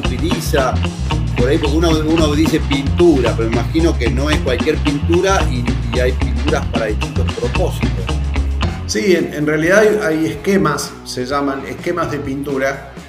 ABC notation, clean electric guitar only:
X:1
M:4/4
L:1/8
Q:"Swing 16ths" 1/4=112
K:Bbdor
V:1 name="Clean electric guitar" clef=bass
F, E, E, F, E, D, E, D, | F, E, E, F, E, D, z D, | F, z E, F, E, D, E, D, | F, E, E, z E, D, E, D, |
F, z6 z |]